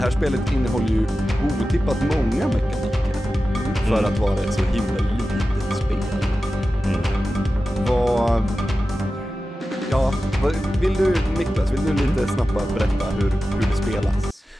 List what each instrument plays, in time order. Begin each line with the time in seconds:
Already playing: ambient pad C4, analog synth pad D4 G4 G5
0.06 acid bass G#3, kick, closed hi-hat
0.16 analog synth bass G1, acid bass G3
0.26 analog synth bass G1, acid bass G3, open hi-hat
0.36 analog synth bass G1, acid bass G#3, closed hi-hat
0.47 acid bass G3, kick, clap, closed hi-hat
0.57 analog synth bass G1, acid bass G3
0.67 analog synth bass G1, acid bass G#3, open hi-hat
0.78 analog synth bass G1, acid bass G3, closed hi-hat
0.88 acid bass G3, kick, closed hi-hat
0.98 analog synth bass G1, acid bass G#3
1.08 analog synth bass G1, acid bass G3, open hi-hat
1.19 analog synth bass G1, acid bass G3, closed hi-hat
1.29 acid bass G#3, kick, clap, closed hi-hat
1.39 analog synth bass B1, acid bass G3
1.50 analog synth bass B1, acid bass G3, open hi-hat
1.60 analog synth bass B1, acid bass G#3, closed hi-hat
1.70 acid bass G3, kick, closed hi-hat
1.80 analog synth bass G1, acid bass G3
1.91 analog synth bass G1, acid bass G#3, open hi-hat
2.01 analog synth bass G1, acid bass G3, clap, closed hi-hat
2.11 acid bass G3, kick, clap, closed hi-hat
2.21 analog synth bass G1, acid bass G#3
2.32 analog synth bass G1, acid bass G3, open hi-hat
2.42 analog synth bass G2, acid bass G3, closed hi-hat
2.52 acid bass G#3, kick, closed hi-hat
2.63 analog synth bass G#1, acid bass G3
2.73 analog synth bass G#1, acid bass B3, open hi-hat
2.83 analog synth bass G#1, acid bass G#3, closed hi-hat
2.93 acid bass G4, kick, clap, closed hi-hat
3.04 analog synth bass G1, acid bass G3, clap
3.14 analog synth bass G1, acid bass D4, open hi-hat
3.24 analog synth bass G1, acid bass G#3, closed hi-hat
3.34 acid bass G3, kick, closed hi-hat, high woodblock
3.45 analog synth bass G1, acid bass G3
3.55 analog synth bass G1, acid bass G#3, open hi-hat, high woodblock
3.65 analog synth bass G1, acid bass G3, closed hi-hat
3.76 acid bass G3, kick, clap, closed hi-hat, high woodblock
3.86 analog synth bass G1, acid bass G#3
3.96 analog synth bass G1, acid bass G3, open hi-hat
4.06 analog synth bass G1, acid bass G3, closed hi-hat, high woodblock
4.17 acid bass G#3, kick, closed hi-hat
4.27 analog synth bass G1, acid bass G3, high woodblock
4.37 analog synth bass G1, acid bass G3, open hi-hat
4.47 analog synth bass G1, acid bass G#3, closed hi-hat, high woodblock
4.58 acid bass G3, kick, clap, closed hi-hat
4.68 analog synth bass B1, acid bass G3
4.78 analog synth bass B1, acid bass G#3, open hi-hat, high woodblock
4.89 analog synth bass B1, acid bass G3, closed hi-hat
4.99 acid bass G3, kick, closed hi-hat, high woodblock
5.09 analog synth bass G1, acid bass G#3
5.19 analog synth bass G1, acid bass G3, open hi-hat, high woodblock
5.30 analog synth bass G1, acid bass G3, clap, closed hi-hat
5.40 acid bass G#3, kick, clap, closed hi-hat
5.50 analog synth bass G1, acid bass G3, high woodblock
5.60 analog synth bass G1, acid bass G3, open hi-hat
5.71 analog synth bass G2, acid bass G#3, closed hi-hat, high woodblock
5.81 acid bass G3, kick, closed hi-hat
5.91 analog synth bass G#1, acid bass G3, high woodblock
6.02 analog synth bass G#1, acid bass G#3, open hi-hat
6.12 analog synth bass G#1, acid bass G3, closed hi-hat
6.22 acid bass G3, kick, clap, closed hi-hat, high woodblock
6.32 analog synth bass G1, acid bass G#3, clap
6.43 analog synth bass G1, acid bass G3, open hi-hat, high woodblock
6.53 analog synth bass G1, acid bass G3, closed hi-hat
6.63 acid bass G#3, kick, closed hi-hat, riser, high woodblock
6.73 analog synth bass G1, acid bass G3
6.84 analog synth bass G1, acid bass G3, open hi-hat
6.94 analog synth bass G1, acid bass G#3, closed hi-hat, high woodblock
7.04 acid bass G3, kick, clap, closed hi-hat
7.15 analog synth bass G1, acid bass G3, high woodblock
7.25 analog synth bass G1, acid bass G#3, open hi-hat
7.35 analog synth bass G1, acid bass G3, closed hi-hat, high woodblock
7.45 acid bass G3, kick, closed hi-hat
7.56 analog synth bass G1, acid bass G#3
7.66 analog synth bass G1, acid bass G3, open hi-hat, high woodblock
7.76 analog synth bass G1, acid bass G3, closed hi-hat
7.86 acid bass G#3, kick, clap, closed hi-hat, high woodblock
7.97 analog synth bass B1, acid bass G3
8.07 analog synth bass B1, acid bass G3, open hi-hat, high woodblock
8.17 analog synth bass B1, acid bass G#3, closed hi-hat
8.28 acid bass G3, kick, closed hi-hat
8.38 analog synth bass G1, acid bass G3, high woodblock
8.48 analog synth bass G1, acid bass G#3, open hi-hat
8.58 analog synth bass G1, acid bass G3, clap, closed hi-hat, high woodblock
8.69 acid bass G3, kick, clap, closed hi-hat
8.79 analog synth bass G1, acid bass G#3, high woodblock
8.89 analog synth bass G1, acid bass G3, open hi-hat
9.00 analog synth bass G2, acid bass G3, closed hi-hat
9.61 snare
9.71 snare
9.82 snare
9.92 acid bass G3, ambient pad D4, analog synth pad D4, kick, closed hi-hat, crash, high woodblock
9.99 analog synth bass G1, acid bass G3, analog synth pad G4, closed hi-hat
10.13 analog synth bass G1, acid bass G#3, open hi-hat, high woodblock
10.23 analog synth bass G1, acid bass G3, closed hi-hat
10.33 acid bass G3, kick, clap, closed hi-hat, high woodblock
10.43 analog synth bass G1, acid bass G#3, closed hi-hat
10.54 analog synth bass G1, acid bass G3, open hi-hat
10.64 analog synth bass G1, acid bass G3, closed hi-hat, high woodblock
10.74 acid bass G#3, kick, closed hi-hat
10.84 analog synth bass G1, acid bass G3, closed hi-hat, high woodblock
10.95 analog synth bass G1, acid bass G3, open hi-hat
11.05 analog synth bass G1, acid bass G#3, closed hi-hat, high woodblock
11.15 acid bass G3, kick, clap, closed hi-hat
11.26 analog synth bass B1, acid bass G3, closed hi-hat
11.36 analog synth bass B1, acid bass G#3, open hi-hat, high woodblock
11.46 analog synth bass B1, acid bass G3, closed hi-hat
11.56 acid bass G3, kick, closed hi-hat, high woodblock
11.67 analog synth bass G1, acid bass G#3, closed hi-hat
11.77 analog synth bass G1, acid bass G3, open hi-hat, high woodblock
11.87 analog synth bass G1, acid bass G3, clap, closed hi-hat
11.97 acid bass G#3, kick, clap, closed hi-hat
12.08 analog synth bass G1, acid bass G3, closed hi-hat, high woodblock
12.18 analog synth bass G1, acid bass G3, open hi-hat
12.28 analog synth bass G2, acid bass G#3, closed hi-hat, high woodblock
12.39 acid bass G3, kick, closed hi-hat
12.49 analog synth bass G#1, acid bass G3, closed hi-hat, high woodblock
12.59 analog synth bass F1, acid bass G#3, open hi-hat, zap
12.69 analog synth bass F1, acid bass G3, closed hi-hat
12.80 acid bass G3, kick, clap, closed hi-hat, high woodblock
12.90 analog synth bass F1, acid bass G#3, clap, closed hi-hat
13.00 analog synth bass F1, acid bass G3, open hi-hat, high woodblock
13.10 analog synth bass F1, acid bass G3, closed hi-hat
13.21 acid bass G#3, kick, closed hi-hat, high woodblock
13.31 analog synth bass G1, acid bass G3, closed hi-hat
13.41 analog synth bass G1, acid bass G3, open hi-hat
13.52 analog synth bass G1, acid bass G#3, closed hi-hat, high woodblock
13.62 acid bass G3, kick, clap, closed hi-hat
13.72 analog synth bass G1, acid bass G3, closed hi-hat, high woodblock
13.82 analog synth bass G1, acid bass G#3, open hi-hat
13.93 analog synth bass G1, acid bass G3, closed hi-hat, high woodblock
14.03 acid bass G3, kick, closed hi-hat
14.13 analog synth bass G1, acid bass G#3, closed hi-hat
14.23 analog synth bass G1, acid bass G3, open hi-hat, high woodblock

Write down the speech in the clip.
här spelet innehåller ju otippat många mekaniker för Mm. att vara ett så himla litet spel. Mm. Ehm, vad, ja, vill du Niklas, vill du lite snabbt bara berätta hur, hur det spelas?